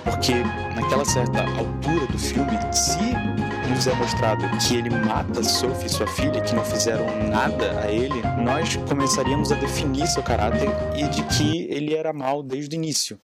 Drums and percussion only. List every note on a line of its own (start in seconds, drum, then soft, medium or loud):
0.06 kick loud
0.06 closed hi-hat soft
0.31 closed hi-hat medium
0.44 cross-stick medium
0.44 closed hi-hat medium
0.44 high conga medium
0.57 kick medium
0.57 closed hi-hat medium
0.82 closed hi-hat medium
0.82 low conga medium
0.96 cross-stick medium
0.96 closed hi-hat medium
0.96 high conga medium
1.08 kick loud
1.08 closed hi-hat medium
1.22 high conga medium
1.33 closed hi-hat medium
1.33 high conga medium
1.47 cross-stick medium
1.47 closed hi-hat medium
1.58 kick medium
1.58 closed hi-hat medium
1.84 closed hi-hat medium
1.84 low conga medium
1.97 cross-stick medium
1.97 closed hi-hat medium
2.09 kick medium
2.09 closed hi-hat medium
2.35 closed hi-hat medium
2.35 high conga medium
2.48 cross-stick medium
2.48 closed hi-hat medium
2.48 high conga medium
2.60 kick medium
2.60 closed hi-hat medium
2.86 closed hi-hat medium
2.86 low conga medium
2.99 cross-stick medium
2.99 closed hi-hat soft
2.99 high conga medium
3.12 kick medium
3.12 closed hi-hat soft
3.25 high conga medium
3.37 closed hi-hat medium
3.37 high conga medium
3.37 low conga medium
3.51 cross-stick medium
3.51 closed hi-hat medium
3.62 kick medium
3.62 snare medium
3.76 snare medium
3.88 snare medium
3.88 low conga medium
4.01 snare medium
4.13 kick loud
4.13 closed hi-hat soft
4.39 closed hi-hat medium
4.52 cross-stick medium
4.52 closed hi-hat medium
4.52 high conga medium
4.64 kick medium
4.64 closed hi-hat medium
4.90 closed hi-hat medium
4.90 low conga medium
5.03 cross-stick medium
5.03 closed hi-hat medium
5.03 high conga medium
5.15 kick loud
5.15 closed hi-hat medium
5.29 high conga medium
5.41 closed hi-hat medium
5.41 high conga medium
5.55 cross-stick medium
5.55 closed hi-hat medium
5.67 kick medium
5.67 closed hi-hat medium
5.92 closed hi-hat medium
5.92 low conga medium
6.07 cross-stick medium
6.07 closed hi-hat medium
6.18 kick medium
6.18 closed hi-hat medium
6.44 closed hi-hat medium
6.57 cross-stick medium
6.57 closed hi-hat medium
6.57 high conga medium
6.69 kick medium
6.69 closed hi-hat medium
6.94 closed hi-hat medium
6.94 low conga medium
7.08 cross-stick medium
7.08 closed hi-hat medium
7.08 high conga medium
7.21 kick medium
7.21 closed hi-hat medium
7.34 high conga medium
7.46 closed hi-hat medium
7.46 high conga medium
7.60 cross-stick medium
7.60 closed hi-hat medium
7.71 kick medium
7.71 closed hi-hat medium
7.97 closed hi-hat medium
7.97 low conga medium
8.11 cross-stick medium
8.11 closed hi-hat medium
8.23 kick loud
8.23 closed hi-hat medium
8.49 closed hi-hat medium
8.62 cross-stick medium
8.62 closed hi-hat medium
8.62 high conga medium
8.74 kick medium
8.74 closed hi-hat medium
8.99 closed hi-hat medium
8.99 low conga medium
9.13 cross-stick medium
9.13 closed hi-hat medium
9.13 high conga medium
9.26 kick medium
9.26 closed hi-hat medium
9.39 high conga medium
9.50 closed hi-hat medium
9.50 high conga medium
9.65 cross-stick medium
9.65 closed hi-hat medium
9.77 kick medium
9.77 closed hi-hat medium
10.02 closed hi-hat medium
10.02 low conga medium
10.16 cross-stick medium
10.16 closed hi-hat medium
10.28 kick medium
10.28 closed hi-hat medium
10.53 closed hi-hat medium
10.53 high conga medium
10.53 low conga medium
10.66 cross-stick medium
10.66 closed hi-hat medium
10.66 high conga medium
10.79 kick medium
10.79 closed hi-hat medium
11.04 closed hi-hat medium
11.04 low conga medium
11.17 cross-stick medium
11.17 closed hi-hat medium
11.17 high conga medium
11.30 kick loud
11.30 closed hi-hat medium
11.43 high conga medium